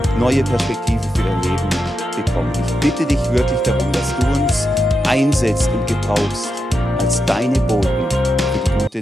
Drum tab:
HH |x-xxxxxxx-xxx-xx|x-xxxxxxx-xxx-xx|xxxxxxxxx-xxxxxx|x-xxxxxxx-xxx-xx|
SD |----o-------oo--|----o-------oo--|----o-------o---|----o-------oo--|
BD |o-----o-o-------|o-----o-o-----o-|o--o--o-o-------|o-----o-o-----o-|